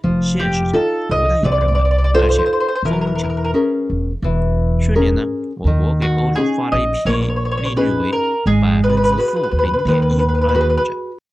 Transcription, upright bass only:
\new Staff \with { instrumentName = "Upright bass" } { \clef bass \time 4/4 \key gis \minor \tempo 4 = 86 f,,4. c,8 c,2 | e,,4. e,,8 e,,2 | dis,4. ais,,8 ais,,2 | gis,,4. dis,8 dis,2 | }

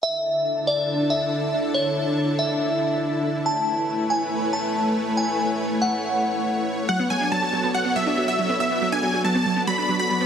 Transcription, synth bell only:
\new Staff \with { instrumentName = "Synth bell" } { \time 4/4 \key d \lydian \tempo 4 = 140 e''4. d''4 e''4. | cis''4. e''2~ e''8 | a''4. gis''4 a''4. | gis''4. fis''2~ fis''8 |
r1 | r1 | }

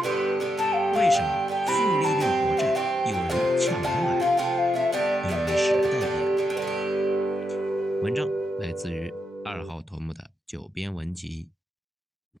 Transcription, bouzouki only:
\new Staff \with { instrumentName = "Bouzouki" } { \clef bass \time 9/8 \key g \mixolydian \tempo 4. = 111 <g, d b g'>4 <g, d b g'>8 <g, d b g'>4 <g, d b g'>8 <g, d b g'>4 <g, d b g'>8 | <g, e c' g'>4 <g, e c' g'>8 <g, e c' g'>4 <g, e c' g'>8 <g, e c' g'>4 <g, e c' g'>8 | <c f a f'>4 <c f a f'>8 <c f a f'>4 <c f a f'>8 <c f a f'>4 <c f a f'>8 | <g, d b g'>4 <g, d b g'>8 <g, d b g'>4 <g, d b g'>8 <g, d b g'>4 <g, d b g'>8 |
<g, d b g'>1~ <g, d b g'>8~ | <g, d b g'>1~ <g, d b g'>8 | }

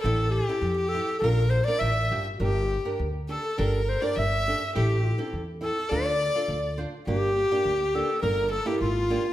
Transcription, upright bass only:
\new Staff \with { instrumentName = "Upright bass" } { \clef bass \time 2/4 \key g \dorian \tempo 4 = 103 a,,4 f,4 | bes,,4 a,,8 g,,8 | g,,4 d,4 | g,,4 g,,4 |
a,,4 e,4 | d,4 d,4 | g,,4 d,4 | g,,4 gis,,4 | }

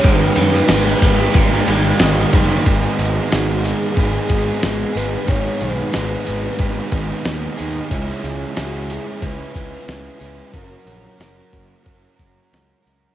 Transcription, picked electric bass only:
\new Staff \with { instrumentName = "Picked electric bass" } { \clef bass \time 4/4 \key gis \minor \tempo 4 = 91 gis,,8 fis,8 gis,,8 gis,,8 gis,,8 gis,,8 gis,,8 fis,,8 | gis,,8 gis,,8 gis,,4 gis,,8 gis,,8 gis,,8 gis,,8 | gis,,8 b,,8 gis,,8 gis,,8 gis,,8 gis,,8 dis,8 dis,8 | cis,8 cis,8 cis,4 cis,8 cis,8 cis,8 cis,8 |
fis,,8 ais,,8 fis,,8 fis,,8 fis,,8 fis,,8 cis,8 cis,8 | }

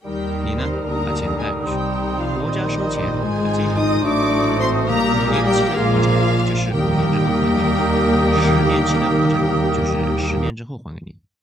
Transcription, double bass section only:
\new Staff \with { instrumentName = "Double bass section" } { \clef bass \time 6/8 \key ees \major \tempo 4. = 69 ees,4. d,4. | c,4. bes,,4. | aes,,4. a,,4. | bes,,4. bes,,4 r8 |
ees,2.~ | ees,2. | }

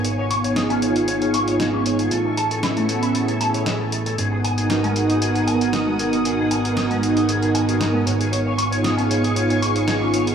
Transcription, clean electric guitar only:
\new Staff \with { instrumentName = "Clean electric guitar" } { \time 4/4 \key gis \dorian \tempo 4 = 116 cis''16 cis''16 cis'''16 cis''16 gis'16 cis'16 cis''16 gis'16 cis''16 cis''16 cis'''16 cis''16 gis'16 cis'16 cis''16 gis'16 | a'16 a'16 a''16 a'16 e'16 a16 a'16 e'16 a'16 a'16 a''16 cis''16 e''16 a'16 a'16 a'16 | gis'16 gis'16 gis''16 gis'16 dis'16 gis16 gis'16 dis'16 gis'16 gis'16 gis''16 gis'16 dis'16 gis16 gis'16 dis'16 | gis'16 gis'16 gis''16 gis'16 dis'16 gis16 gis'16 dis'16 gis'16 gis'16 gis''16 gis'16 dis'16 gis16 cis''16 gis'16 |
cis''16 cis''16 cis'''16 cis''16 gis'16 cis'16 cis''16 gis'16 cis''16 cis''16 cis'''16 cis''16 gis'16 cis'16 cis''16 gis'16 | }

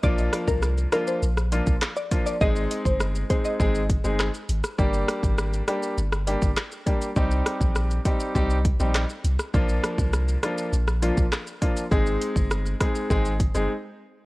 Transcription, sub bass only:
\new Staff \with { instrumentName = "Sub bass" } { \clef bass \time 4/4 \key bes \mixolydian \tempo 4 = 101 bes,,8 r16 c,8. r8 bes,,8. bes,,16 r4 | aes,,8 r16 g,,8. r8 aes,,8. g,,8 r16 aes,,16 r16 | g,,8 r16 aes,,8. r8 g,,8. g,,16 r4 | c,8 r16 bes,,8. r8 c,8. bes,,8 r16 c,16 r16 |
bes,,8 r16 c,8. r8 bes,,8. bes,,16 r4 | aes,,8 r16 g,,8. r8 aes,,8. g,,16 r4 | }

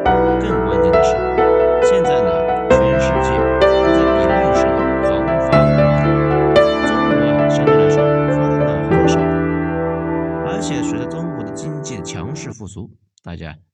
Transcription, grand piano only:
\new Staff \with { instrumentName = "Grand piano" } { \time 3/4 \key e \minor \tempo 4 = 60 << { fis''4 e''8 a'8 b'4 | c''4 d''2 | e''4 d''4 a'8 r8 | <e, e d' e' g' e''>2. | } \\ { b,,16 fis''16 a'16 b'16 a'16 fis'16 fis''16 e''16 a'16 fis''16 e''16 fis''16 | c,16 e''16 g'16 a'16 g'16 e'16 e''16 g'16 e'16 e''16 d''16 e''16 | d,16 d''16 e'16 fis'16 e'16 d'16 d''16 e''16 e'16 d''16 c''16 d''16 | r2. | } >> }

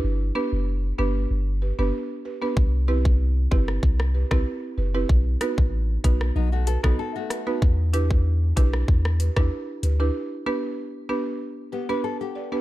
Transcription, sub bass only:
\new Staff \with { instrumentName = "Sub bass" } { \clef bass \time 4/4 \key g \major \tempo 4 = 95 g,,8 r16 fis,,8. g,,8 g,,8. g,,16 r4 | c,4. g,,8 c,8. c,16 r8 fis,,8 | b,,8 r16 a,,8. b,,8 b,,8. b,,16 r4 | e,4. b,,8 e,8. e,16 r8 d,8 |
r1 | }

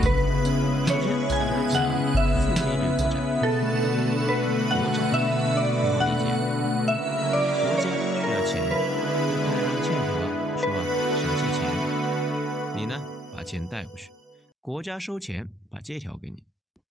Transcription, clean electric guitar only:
\new Staff \with { instrumentName = "Clean electric guitar" } { \time 4/4 \key b \dorian \tempo 4 = 68 cis16 b16 cis'16 b16 cis'16 b16 cis'16 b16 cis16 b16 cis'16 b16 cis'16 b16 cis'16 b16 | b,16 a16 d'16 a16 d'16 a16 d'16 a16 b,16 a16 d'16 a16 d'16 a16 d'16 a16 | r1 | r1 | }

